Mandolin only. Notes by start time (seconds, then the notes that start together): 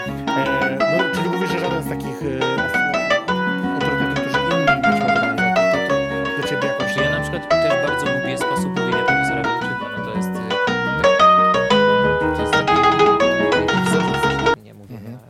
0.27 A#4
0.46 B4
0.62 F#5
0.80 E5
0.99 B4
1.17 A#4
1.25 A#4
1.33 A#4
1.41 A#4
1.49 A#4
1.57 A#4
1.64 A#4
1.71 A#4
2.41 A#4
2.58 B4
2.74 F#5
2.94 E5
3.10 D5
3.28 B4
3.81 B4
4.16 C#5
4.34 B4
4.51 C#5
4.67 F5
4.83 F5
4.92 F5
5.01 F5
5.08 F5
5.16 F5
5.23 F5
5.38 F#5
5.56 E5
5.73 D5
5.90 C#5
6.25 C#5
6.42 B4
6.62 C#5
6.80 D5
6.98 D5
7.51 E5
7.70 C#5
7.87 B4
8.06 C#5
8.41 B4
8.77 A#4
8.92 B4
9.08 F#5
9.44 A#4
9.61 B4
10.50 B4
10.67 A#4
11.04 C#5
11.19 D#5
11.54 C#5
11.70 B4
12.53 A#4
12.67 G#4
12.76 G#4
12.83 G#4
12.92 G#4
12.99 G#4
13.06 G#4
13.20 C#5
13.52 B4
13.68 A#4
13.77 A#4
13.86 A#4
13.93 A#4
14.00 A#4
14.08 A#4
14.14 A#4
14.23 A#4
14.30 A#4
14.39 A#4
14.46 A#4